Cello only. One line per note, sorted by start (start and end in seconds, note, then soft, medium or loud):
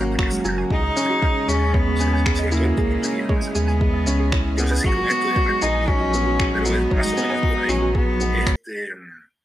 0.00 0.40 A#3 loud
0.71 1.50 D#4 loud
1.49 1.76 C#4 loud
1.75 2.54 B3 loud
2.52 3.31 A#3 loud
3.30 3.56 G#3 medium
3.55 4.58 B3 loud
4.85 5.64 F#4 loud
5.62 5.90 D#4 loud
5.88 6.59 C#4 loud
6.59 6.67 C#4 medium
6.66 6.93 B3 loud
6.91 7.70 D#4 loud
7.69 7.94 C#4 loud
7.95 8.56 B3 loud